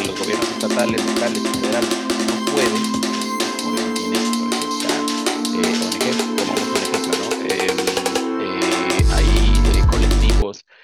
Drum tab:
CC |--------------------------------|--------------------------------|--------------------------------|--------------------------------|
HH |x---x---x---x---x---x---x-x-x---|x---x-x-x---x-x-x---x-xxx-x-x-x-|x---x---x---x---x---x---x-x-x---|x-x---x-x---x-x-x---x---x---x-x-|
TB |x---x---x---x---x---x---x---x---|x---x---x---x---x---x---x---x---|x---x---x---x---x---x---x---x---|x---x---x---x---x---x---x---x---|
SD |--o---o-o-----o-----o-o-o-----o-|--o-o-o-o---o-o-o---o-ooo-o-----|o-o-----o-------o-------o-------|o-----o-o---o---o-------o-o-----|
BD |o-----------------o-------------|o-----------------------------o-|--------------------------------|--------------------------------|

CC |--------------------------------|--------------------------------|x-------------------------------|
HH |x---x---x---x---x-x---x-x-x-x---|x---x---x---x-x-----------------|x---x---x---x---x---x---x-x-x---|
TB |x---x---x---x---x---x---x---x---|x---x---x---x-------------------|x---x---x---x---x---x---x---x---|
SD |o-o-o---o---o---o---o---o---o---|o-o-o-o-o-o-o-o---------o-o---o-|--o---o-o-----o-----o-o-o---o---|
BD |--------------------------------|--------------------------------|o-----------------o-------------|